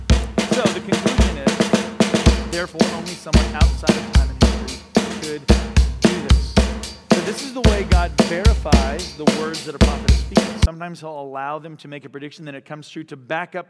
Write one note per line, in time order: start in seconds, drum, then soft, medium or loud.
0.10 kick loud
0.10 snare medium
0.38 snare medium
0.51 snare medium
0.65 snare medium
0.92 snare medium
1.06 snare medium
1.18 kick medium
1.18 snare medium
1.47 snare medium
1.60 snare medium
1.73 snare medium
2.00 snare medium
2.14 snare medium
2.26 kick loud
2.26 snare loud
2.26 closed hi-hat medium
2.26 tambourine medium
2.53 closed hi-hat medium
2.53 tambourine medium
2.80 snare loud
2.80 closed hi-hat medium
2.80 tambourine loud
3.06 closed hi-hat medium
3.06 tambourine medium
3.33 kick medium
3.33 snare medium
3.33 closed hi-hat medium
3.33 tambourine medium
3.61 kick medium
3.61 closed hi-hat medium
3.61 tambourine medium
3.87 snare loud
3.87 closed hi-hat loud
3.87 tambourine loud
4.13 kick medium
4.13 closed hi-hat medium
4.13 tambourine medium
4.41 kick loud
4.41 snare loud
4.41 closed hi-hat medium
4.41 tambourine medium
4.68 closed hi-hat medium
4.68 tambourine medium
4.95 snare loud
4.95 closed hi-hat medium
4.95 tambourine loud
5.10 snare soft
5.22 closed hi-hat medium
5.22 tambourine soft
5.48 kick medium
5.48 snare loud
5.48 closed hi-hat medium
5.48 tambourine loud
5.76 kick medium
5.76 closed hi-hat medium
5.76 tambourine medium
6.02 snare loud
6.02 closed hi-hat medium
6.02 tambourine medium
6.29 kick loud
6.29 closed hi-hat medium
6.29 tambourine medium
6.56 kick loud
6.56 snare loud
6.56 closed hi-hat medium
6.56 tambourine medium
6.83 closed hi-hat medium
6.83 tambourine medium
7.10 snare loud
7.10 closed hi-hat loud
7.10 tambourine medium
7.25 snare soft
7.38 closed hi-hat medium
7.38 tambourine medium
7.64 kick medium
7.64 snare loud
7.64 closed hi-hat medium
7.64 tambourine medium
7.92 kick medium
7.92 closed hi-hat medium
7.92 tambourine medium
8.18 snare loud
8.18 closed hi-hat loud
8.18 tambourine loud
8.45 kick medium
8.45 closed hi-hat medium
8.45 tambourine medium
8.72 kick loud
8.72 snare loud
8.72 closed hi-hat medium
8.72 tambourine loud
8.99 closed hi-hat medium
8.99 tambourine medium
9.27 snare loud
9.27 closed hi-hat loud
9.27 tambourine medium
9.54 closed hi-hat medium
9.54 tambourine medium
9.81 kick medium
9.81 snare loud
9.81 closed hi-hat medium
9.81 tambourine medium
10.08 kick loud
10.08 closed hi-hat medium
10.08 tambourine medium
10.36 snare loud
10.36 closed hi-hat loud
10.36 tambourine loud
10.62 kick medium
10.62 closed hi-hat medium
10.62 tambourine medium